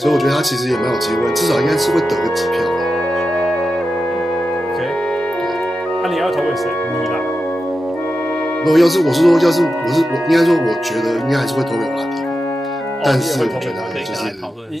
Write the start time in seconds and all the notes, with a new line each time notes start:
Already playing: F#2 F4 C#5 C#6
0.45 F#4
0.69 F2 G#4 B4 C#5 C#6
1.21 A#4 B4
1.74 B4 C#5 A#5
2.26 A#4 C#5
2.77 B4 D#5 G#5
3.03 C#5
3.30 D#5
3.57 C#5
3.82 G#4 B4 C#5 G#5
4.60 A#4
4.83 F#2 G#4 A#4 A#5
5.35 F4
5.61 F#4
5.86 A#4 D#5 A#5
6.37 F4 C#5 C#6
6.89 D#4
7.42 C#4
7.95 D#4 A#4 C#6
8.77 C#4
9.02 B2 C#4 B4 D#5 A#5
9.84 D#4
10.09 F4 G#4
10.92 D#4
11.16 C#3 C#4 F#4 F#5 A#5
11.70 A#4
12.23 C#5 F5 G#5
12.80 G#3 B4
13.38 F#2 F#3 A#4 F#5 A#5